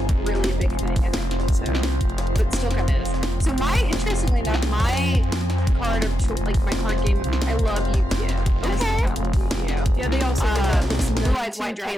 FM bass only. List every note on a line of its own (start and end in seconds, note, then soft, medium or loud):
0.61 0.77 F1 loud
0.79 1.12 F1 loud
1.14 1.65 F1 loud
1.66 1.99 C2 loud
2.01 2.52 F1 loud
3.40 3.56 F1 loud
3.58 3.91 F1 loud
3.93 4.44 F1 loud
4.45 4.79 C2 loud
6.19 6.35 F1 loud
6.37 6.70 F1 loud
6.72 7.23 F1 loud
7.24 7.58 C2 medium
7.59 8.10 F1 loud
8.99 9.15 F1 loud
9.16 9.49 F1 loud
9.51 10.02 F1 loud
10.03 10.37 C2 loud
10.38 10.99 C2 loud
10.99 11.24 B1 loud